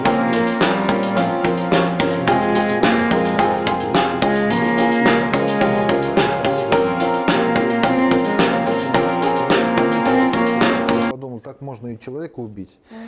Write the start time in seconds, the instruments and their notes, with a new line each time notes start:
Already playing: upright piano C4 C#4 D#4 A#4 C5, string section C#4 A#4 F5
0.05 fingered electric bass A#1, steel-string acoustic guitar A#2 F3 C4 C#4 F4, upright piano A#2 C4 C#4 A#4, cello A#3, string section C#5, kick, closed hi-hat
0.32 upright piano C4 C#4 A#4, steel-string acoustic guitar C4 C#4 F4, closed hi-hat
0.47 closed hi-hat
0.60 fingered electric bass A#1, steel-string acoustic guitar F3 C4 C#4 F4, cello G3, upright piano C4 C#4 A#4, snare
0.88 fingered electric bass A#2, upright piano C4 C#4 A#4, steel-string acoustic guitar C4 C#4 F4, kick, closed hi-hat
1.03 closed hi-hat
1.15 fingered electric bass A#1, steel-string acoustic guitar A#2 F3 C4 C#4 F4, cello F3, upright piano C4 C#4 F4, closed hi-hat
1.43 fingered electric bass A#1, upright piano C4 C#4 A#4, steel-string acoustic guitar C4 C#4 F4, kick, closed hi-hat
1.57 closed hi-hat
1.71 fingered electric bass A#1, steel-string acoustic guitar F3 C4 C#4 F4, upright piano C4 C#4 C#5, snare
1.86 closed hi-hat
1.99 fingered electric bass G1, cello F3, upright piano C4 C#4 A#4, steel-string acoustic guitar C4 C#4 F4, kick, snare, open hi-hat
2.13 closed hi-hat
2.27 fingered electric bass F1, steel-string acoustic guitar F2 C3 F3 G#3 C4 F4, cello G#3, upright piano C4 F4 G#4, string section F4 G#4 C5 G#5, kick, closed hi-hat
2.41 closed hi-hat
2.54 steel-string acoustic guitar F3 G#3 C4 F4, upright piano C4 F4 G#4, closed hi-hat
2.69 closed hi-hat
2.82 fingered electric bass F1, steel-string acoustic guitar F3 G#3 C4 F4, cello A#3, upright piano C4 F4 G#4, snare
2.97 closed hi-hat
3.10 fingered electric bass F2, steel-string acoustic guitar F3 G#3 C4 F4, cello G#3, upright piano C4 F4 A#4, kick, closed hi-hat
3.25 closed hi-hat
3.39 steel-string acoustic guitar F2 C3 F3 G#3 C4 F4, upright piano C4 F4 G#4, kick, closed hi-hat
3.53 closed hi-hat
3.66 fingered electric bass F1, steel-string acoustic guitar F3 G#3 C4 F4, upright piano C4 F4 G#4, kick, closed hi-hat
3.80 closed hi-hat
3.94 fingered electric bass F1, steel-string acoustic guitar F3 G#3 C4 F4, upright piano C4 F4 G#4, snare
4.22 fingered electric bass C#2, upright piano C#3 C#4 F4 G#4, cello G#3, steel-string acoustic guitar G#3 C#4 F4, string section F4 F5 G#5, kick, open hi-hat
4.36 closed hi-hat
4.50 steel-string acoustic guitar C#3 F3 G#3 C#4 F4, cello A#3, closed hi-hat
4.64 closed hi-hat
4.77 steel-string acoustic guitar G#3 C#4 F4, upright piano C#4 F4 G#4, closed hi-hat
4.92 closed hi-hat
5.05 fingered electric bass C#2, steel-string acoustic guitar F3 G#3 C#4 F4, upright piano C#4 F4 A#4, snare
5.33 fingered electric bass C#3, cello G#3, steel-string acoustic guitar G#3 C#4 F4, upright piano C#4 F4 A#4, kick, closed hi-hat
5.48 closed hi-hat
5.60 fingered electric bass C#2, steel-string acoustic guitar C#3 F3 G#3 C#4 F4, upright piano C#4 F4 G4, kick, closed hi-hat
5.75 closed hi-hat
5.88 fingered electric bass C#2, steel-string acoustic guitar G#3 C#4 F4, upright piano C#4 F4 A#4, kick, closed hi-hat
6.02 closed hi-hat
6.16 fingered electric bass C#2, steel-string acoustic guitar F3 G#3 C#4 F4, upright piano C#4 F4 G#4, snare
6.31 closed hi-hat
6.43 fingered electric bass G#1, steel-string acoustic guitar G#3 C#4 F4, upright piano C#4 F4 G4, kick, open hi-hat
6.58 closed hi-hat
6.71 fingered electric bass A#1, steel-string acoustic guitar A#2 F3 C4 C#4 F4, upright piano A#2 C4 C#4 A#4, string section C5 A#5, kick, closed hi-hat
6.86 closed hi-hat
6.99 upright piano C4 C#4 F4, steel-string acoustic guitar C4 C#4 F4, closed hi-hat
7.14 closed hi-hat
7.27 fingered electric bass A#1, steel-string acoustic guitar F3 C4 C#4 F4, cello A#3, upright piano C4 C#4 G4, snare
7.42 closed hi-hat
7.55 fingered electric bass A#2, upright piano C4 C#4 A#4, steel-string acoustic guitar C4 C#4 F4, kick, closed hi-hat
7.70 closed hi-hat
7.82 fingered electric bass A#1, steel-string acoustic guitar A#2 F3 C4 C#4 F4, upright piano C4 C#4 F4, cello C4, kick, closed hi-hat
8.10 fingered electric bass A#1, upright piano C4 C#4 A#4, steel-string acoustic guitar C4 C#4 F4, kick, closed hi-hat
8.24 cello G#3, closed hi-hat
8.38 fingered electric bass A#1, steel-string acoustic guitar F3 C4 C#4 F4, cello A#3, upright piano C4 C#4 A#4, snare
8.53 closed hi-hat
8.65 fingered electric bass G#1, upright piano C4 C#4 A#4, steel-string acoustic guitar C4 C#4 F4, open hi-hat
8.80 closed hi-hat
8.94 fingered electric bass A#1, steel-string acoustic guitar A#2 F3 C4 C#4 F4, upright piano A#2 C4 C#4 A#4, kick, closed hi-hat
9.09 closed hi-hat
9.21 upright piano C4 C#4 G#4, steel-string acoustic guitar C4 C#4 F4, closed hi-hat
9.36 closed hi-hat
9.49 fingered electric bass A#1, steel-string acoustic guitar F3 C4 C#4 F4, cello A#3, upright piano C4 C#4 A#4, snare
9.77 fingered electric bass A#2, upright piano C4 C#4 A#4, steel-string acoustic guitar C4 C#4 F4, kick, closed hi-hat
9.92 closed hi-hat
10.05 fingered electric bass A#1, steel-string acoustic guitar A#2 F3 C4 C#4 F4, upright piano C4 C#4 A#4, cello C4, closed hi-hat
10.19 closed hi-hat
10.32 fingered electric bass A#1, cello A#3, upright piano C4 C#4 C#5, steel-string acoustic guitar C4 C#4 F4, kick, closed hi-hat
10.47 closed hi-hat
10.60 fingered electric bass A#1, steel-string acoustic guitar F3 C4 C#4 F4, upright piano C4 C#4 C#5, snare
10.75 closed hi-hat
10.88 fingered electric bass G1, cello A#3, upright piano C4 C#4 A#4, steel-string acoustic guitar C4 C#4 F4, kick, open hi-hat
11.02 closed hi-hat